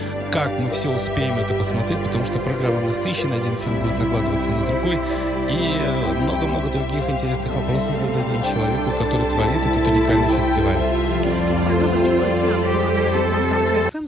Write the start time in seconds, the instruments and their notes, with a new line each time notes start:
Already playing: double bass section G1, felt piano G2 D3, harp G2 D4 G4 B5, viola section G3 G4, cello section D4, violin section B4 D5
0.21 felt piano D4, violin section F5
0.46 felt piano G4
0.72 cello section G4, felt piano B4, violin section E5
0.97 felt piano D5
1.21 felt piano B4
1.46 felt piano G4
1.70 felt piano G2, cello section F4, violin section D5
1.95 felt piano D3
2.19 felt piano D4, violin section C5
2.44 felt piano G4
2.68 felt piano B4, violin section D5
2.93 felt piano D5
3.18 felt piano B4
3.42 felt piano G4
3.47 harp C3
3.52 harp C4
3.56 harp G4
3.61 harp C5
3.65 felt piano C2, double bass section C2, viola section G3 G4, cello section E4, violin section C5 E5
3.91 felt piano G2
4.15 felt piano C4
4.39 felt piano G4
4.63 violin section C5, felt piano C5
4.87 felt piano G4
5.10 felt piano C5, violin section D5
5.36 felt piano G4
5.58 felt piano C2, cello section E4, violin section E5
5.82 felt piano G2
6.05 felt piano C4, violin section G5
6.30 felt piano G4
6.53 felt piano C5, violin section E5
6.77 felt piano G4
7.01 felt piano C5, violin section F5
7.25 harp C3, felt piano G4
7.33 harp A3
7.38 harp G4
7.43 harp C5
7.47 double bass section C2, felt piano C2, viola section G3 A4, cello section C4, violin section C5 E5
7.73 felt piano G2
7.95 felt piano A3, violin section F5
8.20 felt piano G4
8.43 cello section D4, felt piano C5, violin section G5
8.68 felt piano A4
8.91 felt piano C5, violin section A5
9.15 felt piano G4
9.36 felt piano C2, cello section E4
9.62 felt piano G2
9.85 felt piano A3
10.08 felt piano G4
10.31 felt piano C5, violin section G5
10.56 felt piano A4
10.77 cello section F4, felt piano C5, violin section E5
11.04 harp F3, felt piano G4
11.12 harp A3
11.16 harp G4
11.21 harp C4
11.25 double bass section F2, felt piano F2, viola section G3 A4, violin section C5 D5
11.49 felt piano C3
11.72 felt piano A3, violin section C5
11.96 felt piano G4
12.20 felt piano C5, violin section D5
12.43 felt piano A4
12.66 cello section G4, violin section C5, felt piano C5
12.91 felt piano G4
13.14 felt piano F2, cello section A4
13.38 felt piano C3
13.61 felt piano A3
13.85 felt piano G4